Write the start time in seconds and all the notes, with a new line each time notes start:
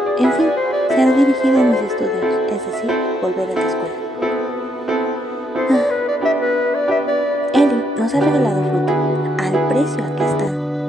Already playing: G#4
0.06 D5
0.23 B3 E4 G#4 B4 E5
0.40 D5 G#5
0.56 C5
0.73 D5
0.89 C4 E4 A4 E5
1.06 C5
1.40 C5
1.56 C4 E4 A4 D5
1.73 C5
1.90 A4
2.06 A4
2.22 C4 E4 A4
2.73 E5
2.88 C4 E4 A4 C5
3.56 C4 E4 A4
4.22 C4 E4 A4
4.88 C4 E4 A4
5.55 C4 E4 A4 C5
5.73 D5
5.91 B4
6.08 D5
6.21 B3 D4 G4 E5
6.41 B4
6.75 D5
6.88 B3 D4 G4 E5
7.08 D5
7.55 B3 D4 G4
8.21 B3 D4 G4
8.87 B3 E4 G#4
9.53 B3 E4 G#4
10.20 B3 E4 G#4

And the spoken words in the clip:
en fin, ser dirigida en mis estudios, es decir, volver a la escuela. Ah. Nos ha regalado fruta, al precio a que están.